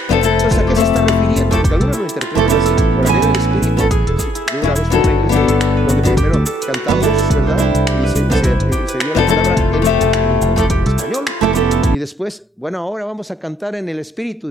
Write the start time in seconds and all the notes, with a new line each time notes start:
Already playing: E4 G4 A4 B4
0.09 F1 B3 D4 A4 C5, closed hi-hat
0.21 A3 C4 E4 A4, shaker
0.39 closed hi-hat, shaker
0.51 F1 F4, kick, closed hi-hat, shaker
0.67 G4
0.76 A3 C4 G4, shaker
0.81 G4 E5
0.95 F1 A4, closed hi-hat, shaker
1.08 E4, finger snap, closed hi-hat, shaker
1.36 F1 F4, shaker
1.51 A3 C4 E4 G4 A4, kick, closed hi-hat, shaker
1.64 G4, kick, closed hi-hat, shaker
1.80 C2 A4, closed hi-hat
1.93 E4, shaker
2.09 closed hi-hat, shaker
2.21 F4, finger snap, closed hi-hat, shaker
2.35 F1 A3 C4 E4 G4 A4, closed hi-hat
2.48 B3 C#4 E4 G4 A4, shaker
2.65 A4, closed hi-hat, shaker
2.77 A1 E4, kick, closed hi-hat, shaker
3.03 B3 C#4 G#4, shaker
3.07 E4 G#5
3.22 A1 A4, closed hi-hat, shaker
3.34 A4, finger snap, closed hi-hat, shaker
3.51 B4
3.62 A1 E4, shaker
3.77 B3 C#4 A4, kick, closed hi-hat, shaker
3.91 G#4, kick, closed hi-hat, shaker
4.07 E1 A4, closed hi-hat
4.19 G#4, kick, shaker
4.35 E4, closed hi-hat, shaker
4.47 E5, finger snap, closed hi-hat, shaker
4.62 E1 B3 C#4 E4 G#4, closed hi-hat
4.75 E4, shaker
4.90 B3 D4 F#4 A4 C#5, closed hi-hat, shaker
5.04 G1 F#4, kick, closed hi-hat, shaker
5.29 B3 D4 G4, shaker
5.34 A4 F#5
5.48 G1 A4, closed hi-hat, shaker
5.61 A4, finger snap, closed hi-hat, shaker
5.77 B4
5.89 G1 F#4, shaker
6.03 B3 D4 F#4 B4, kick, closed hi-hat, shaker
6.17 G4, kick, closed hi-hat, shaker
6.33 D2 A4, closed hi-hat
6.46 A4, shaker
6.62 B4, closed hi-hat, shaker
6.74 F#4, finger snap, closed hi-hat, shaker
6.88 G1 B3 D4 F#4 B4, closed hi-hat
7.00 B3 D4 E4 G4 A4, shaker
7.18 A4, closed hi-hat, shaker
7.30 C2 B4, kick, closed hi-hat, shaker
7.47 C5
7.58 D4 E4, shaker
7.62 G4
7.75 C2, closed hi-hat, shaker
7.87 G4, finger snap, closed hi-hat, shaker
8.03 B4
8.15 C2 B4, shaker
8.30 B3 D4 A4 C5, kick, closed hi-hat, shaker
8.44 E4, kick, closed hi-hat, shaker
8.60 G1, closed hi-hat
8.72 G4, kick, shaker
8.88 B4, closed hi-hat, shaker
9.00 B4, finger snap, closed hi-hat, shaker
9.15 F1 B3 D4 A4 C5, closed hi-hat
9.27 A3 C4 E4 A4, shaker
9.44 closed hi-hat, shaker
9.57 F1 F4, kick, closed hi-hat, shaker
9.73 G4
9.82 A3 C4 G4, shaker
9.86 G4 E5
10.01 F1 A4, closed hi-hat, shaker
10.13 E4, finger snap, closed hi-hat, shaker
10.42 F1 F4, shaker
10.56 A3 C4 E4 G4 A4, kick, closed hi-hat, shaker
10.70 G4, kick, closed hi-hat, shaker
10.86 C2 A4, closed hi-hat
10.98 E4, shaker
11.14 closed hi-hat, shaker
11.27 F4, finger snap, closed hi-hat, shaker
11.41 F1 A3 C4 E4 G4 A4, closed hi-hat
11.53 B3 C#4 E4 G4 A4, shaker
11.71 A4, closed hi-hat, shaker
11.83 A1 E4, kick, closed hi-hat, shaker